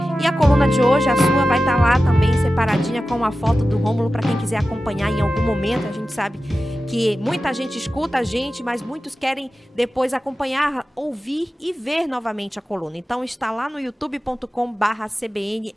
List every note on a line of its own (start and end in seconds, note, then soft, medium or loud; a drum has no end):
0.00 0.37 D3 medium
0.00 0.42 F3 medium
0.00 0.38 A3 medium
0.00 0.39 C4 medium
0.00 0.41 E5 medium
0.07 0.46 E4 medium
0.39 1.15 C2 loud
0.39 1.17 C3 medium
0.39 1.17 C4 medium
0.39 1.18 D4 medium
0.39 1.19 E4 medium
0.39 kick loud
0.39 closed hi-hat medium
0.44 0.51 G#4 medium
0.44 1.97 C5 loud
0.51 1.23 A4 medium
0.66 snare soft
0.82 closed hi-hat medium
1.15 1.93 F#3 medium
1.15 1.94 C#4 medium
1.15 1.94 F4 medium
1.15 closed hi-hat medium
1.19 1.75 F#1 loud
1.19 1.95 G#4 medium
1.19 1.96 A#4 medium
1.19 snare loud
1.19 clap medium
1.57 closed hi-hat medium
1.78 1.93 F#1 medium
1.78 kick loud
1.92 2.66 F1 loud
1.92 2.69 F3 medium
1.92 2.68 C4 medium
1.92 2.70 E4 medium
1.92 closed hi-hat medium
1.96 2.71 G4 medium
1.96 2.65 A4 loud
1.96 2.72 A4 medium
2.16 kick medium
2.33 closed hi-hat medium
2.67 3.41 E3 medium
2.67 3.44 C4 soft
2.67 3.46 D4 medium
2.67 2.75 D#4 soft
2.67 closed hi-hat medium
2.72 3.31 E4 medium
2.72 3.47 G4 medium
2.72 3.48 G#4 medium
2.72 snare loud
2.72 clap medium
3.08 3.43 A#1 medium
3.08 closed hi-hat medium
3.40 4.92 A2 medium
3.40 4.93 E3 medium
3.45 4.57 A1 loud
3.45 4.94 C4 medium
3.45 4.96 D4 medium
3.45 kick loud
3.45 closed hi-hat medium
3.49 4.97 G4 medium
3.49 4.98 B4 medium
3.70 snare soft
3.86 closed hi-hat soft
4.22 4.40 G4 medium
4.22 snare loud
4.22 clap medium
4.22 closed hi-hat medium
4.59 4.94 B1 medium
4.59 5.02 A4 medium
4.59 kick medium
4.59 closed hi-hat medium
4.93 6.45 D3 medium
4.93 6.46 C4 soft
4.99 5.33 D2 medium
4.99 6.47 E4 medium
4.99 6.49 F4 medium
4.99 6.13 C5 loud
4.99 closed hi-hat medium
5.04 6.50 D5 medium
5.20 kick medium
5.37 5.71 D2 medium
5.37 kick medium
5.37 closed hi-hat medium
5.71 closed hi-hat medium
5.76 snare loud
5.76 clap medium
6.12 closed hi-hat medium
6.34 6.49 C#2 medium
6.49 7.25 C3 medium
6.49 7.26 C4 medium
6.49 7.27 E4 medium
6.49 7.27 A4 medium
6.49 kick loud
6.49 closed hi-hat medium
6.54 7.28 D5 medium
6.74 snare soft
6.90 closed hi-hat soft
7.24 8.01 F#3 medium
7.24 8.02 C#4 medium
7.24 8.02 F4 medium
7.24 clap medium
7.24 closed hi-hat medium
7.28 8.03 G#4 medium
7.28 8.04 A#4 medium
7.28 7.99 C#5 loud
7.28 snare loud
7.64 closed hi-hat medium
7.86 kick medium
8.01 8.77 F3 medium
8.01 8.77 C4 medium
8.01 8.79 E4 medium
8.01 closed hi-hat medium
8.05 8.79 G4 medium
8.05 8.12 G#4 medium
8.05 9.07 C5 loud
8.13 8.83 A4 medium
8.24 kick medium
8.41 closed hi-hat medium
8.77 9.51 E3 medium
8.77 9.53 C4 medium
8.77 9.55 D4 soft
8.77 closed hi-hat medium
8.81 9.55 G4 soft
8.81 9.56 G#4 medium
8.81 snare medium
8.81 clap medium
9.13 9.19 F4 medium
9.13 closed hi-hat soft
9.18 9.57 E4 medium
9.50 11.01 A2 medium
9.50 11.02 E3 medium
9.54 11.03 C4 medium
9.54 11.03 D4 medium
9.54 11.07 C5 loud
9.54 closed hi-hat medium
9.59 11.05 G4 medium
9.59 11.06 C5 medium
9.94 closed hi-hat soft
10.29 snare loud
10.29 clap medium
10.29 closed hi-hat medium
10.68 closed hi-hat medium
11.02 12.53 D3 medium
11.02 12.54 D4 medium
11.06 12.55 E4 medium
11.06 12.57 F4 medium
11.06 12.17 A4 medium
11.06 closed hi-hat medium
11.13 12.58 C5 medium
11.45 closed hi-hat medium
11.80 closed hi-hat medium
11.84 snare loud
11.84 clap medium
12.19 closed hi-hat medium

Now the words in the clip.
E a coluna de hoje, a sua, vai estar tá lá também separadinha com uma foto do Rômulo para quem quiser acompanhar em algum momento. A gente sabe que muita gente escuta a gente, mas muitos querem depois acompanhar, ouvir e ver novamente a coluna. Então está lá no youtube.com/cbn